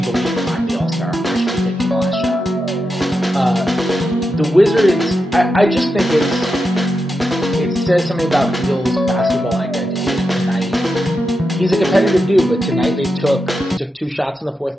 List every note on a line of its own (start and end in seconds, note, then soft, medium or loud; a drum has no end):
0.00 13.77 C#3 medium
0.00 13.77 F#3 medium
0.00 13.77 A#3 medium
0.00 6.63 F#4 medium
0.00 closed hi-hat medium
0.14 0.24 B3 medium
0.14 snare soft
0.25 0.35 E4 medium
0.25 snare soft
0.25 closed hi-hat medium
0.36 0.46 C#4 medium
0.36 0.43 A#4 medium
0.36 snare soft
0.47 0.53 E3 medium
0.47 0.54 A#4 medium
0.47 closed hi-hat medium
0.58 0.64 A#3 medium
0.69 0.75 A#3 medium
0.69 closed hi-hat medium
0.80 1.12 E3 medium
0.92 closed hi-hat medium
1.13 1.23 E4 medium
1.13 closed hi-hat medium
1.24 1.34 C#4 medium
1.24 snare soft
1.35 1.45 A#3 medium
1.35 closed hi-hat medium
1.47 snare soft
1.57 1.67 F#3 medium
1.57 closed hi-hat medium
1.80 2.01 B3 medium
1.80 closed hi-hat medium
1.91 2.11 C#5 medium
2.02 2.08 F#3 medium
2.02 closed hi-hat medium
2.13 2.75 E5 medium
2.23 2.33 B3 medium
2.23 closed hi-hat medium
2.46 2.55 F#3 medium
2.46 closed hi-hat medium
2.68 closed hi-hat medium
2.90 open hi-hat medium
3.01 3.11 C#4 medium
3.01 snare soft
3.12 3.55 F#3 medium
3.12 closed hi-hat medium
3.23 snare soft
3.33 closed hi-hat medium
3.46 closed hi-hat soft
3.56 closed hi-hat medium
3.67 3.77 B3 medium
3.67 snare soft
3.78 3.88 E4 medium
3.78 snare loud
3.78 closed hi-hat medium
3.89 3.99 C#4 medium
3.89 3.96 A#4 medium
3.89 snare loud
3.89 closed hi-hat medium
4.00 4.06 E3 medium
4.00 4.07 A#4 medium
4.00 closed hi-hat medium
4.11 4.17 A#3 medium
4.22 4.28 A#3 medium
4.22 closed hi-hat medium
4.34 4.65 E3 loud
4.44 closed hi-hat medium
4.66 4.76 E4 medium
4.66 4.74 G#4 medium
4.66 closed hi-hat medium
4.77 4.87 C#4 medium
4.77 4.85 G#4 medium
4.77 snare soft
4.88 4.98 A#3 medium
4.88 5.06 E4 medium
4.88 closed hi-hat medium
4.99 snare soft
5.11 5.20 F#3 medium
5.11 closed hi-hat medium
5.32 5.54 B3 medium
5.32 closed hi-hat medium
5.55 5.61 F#3 medium
5.66 5.99 E4 medium
5.77 5.86 B3 loud
5.77 closed hi-hat medium
5.99 6.09 A#3 medium
5.99 snare loud
5.99 closed hi-hat medium
6.10 6.19 A#3 medium
6.10 snare medium
6.10 closed hi-hat medium
6.20 6.31 C#4 medium
6.20 snare loud
6.20 closed hi-hat medium
6.31 6.41 B3 medium
6.31 snare loud
6.31 closed hi-hat medium
6.42 snare loud
6.42 closed hi-hat medium
6.53 6.63 C#4 medium
6.53 snare loud
6.53 closed hi-hat medium
6.65 7.08 F#3 medium
6.65 10.17 F#4 medium
6.65 closed hi-hat medium
6.76 snare medium
6.87 closed hi-hat medium
6.98 closed hi-hat soft
7.09 closed hi-hat medium
7.20 7.30 B3 medium
7.20 snare soft
7.31 7.41 E4 loud
7.31 snare soft
7.31 closed hi-hat medium
7.42 7.52 C#4 medium
7.42 7.49 A#4 medium
7.42 snare soft
7.53 7.59 E3 medium
7.53 7.60 A#4 medium
7.53 closed hi-hat medium
7.64 7.70 A#3 medium
7.75 7.81 A#3 medium
7.75 closed hi-hat medium
7.86 8.18 E3 medium
7.98 closed hi-hat medium
8.19 8.29 E4 medium
8.19 closed hi-hat medium
8.30 8.40 C#4 medium
8.30 snare medium
8.41 8.51 A#3 medium
8.41 closed hi-hat medium
8.53 snare soft
8.63 8.73 F#3 medium
8.63 closed hi-hat medium
8.85 9.06 B3 medium
8.85 closed hi-hat medium
8.97 9.16 C#5 medium
9.07 9.13 F#3 medium
9.07 closed hi-hat medium
9.19 9.80 E5 medium
9.30 9.39 B3 loud
9.30 closed hi-hat medium
9.51 9.61 F#3 medium
9.51 closed hi-hat medium
9.74 closed hi-hat medium
9.96 open hi-hat medium
10.07 10.17 C#4 medium
10.07 snare soft
10.18 10.61 F#3 loud
10.18 13.69 A#4 medium
10.18 closed hi-hat medium
10.29 snare medium
10.40 closed hi-hat medium
10.52 closed hi-hat soft
10.62 closed hi-hat medium
10.73 10.83 B3 medium
10.73 snare medium
10.84 10.94 E4 medium
10.84 snare medium
10.84 closed hi-hat medium
10.95 11.05 C#4 medium
10.95 11.02 A#4 medium
10.95 snare soft
11.06 11.12 E3 medium
11.06 11.13 A#4 medium
11.06 closed hi-hat medium
11.17 11.23 A#3 medium
11.28 11.34 A#3 medium
11.28 closed hi-hat medium
11.39 11.71 E3 loud
11.50 closed hi-hat medium
11.72 11.82 E4 loud
11.72 11.79 G#4 medium
11.72 closed hi-hat medium
11.83 11.93 C#4 medium
11.83 11.90 G#4 medium
11.83 snare soft
11.94 12.04 A#3 medium
11.94 12.12 E4 medium
11.94 closed hi-hat medium
12.06 snare soft
12.16 12.26 F#3 medium
12.16 closed hi-hat medium
12.38 12.60 B3 medium
12.38 closed hi-hat medium
12.61 12.66 F#3 medium
12.61 closed hi-hat medium
12.72 13.05 E4 medium
12.83 12.92 B3 loud
12.83 closed hi-hat medium
13.04 13.15 F#3 medium
13.04 closed hi-hat medium
13.26 closed hi-hat medium
13.48 snare medium
13.48 closed hi-hat medium
13.60 13.70 C#4 medium
13.70 13.77 F#3 loud
13.70 13.77 F#4 medium
13.70 closed hi-hat medium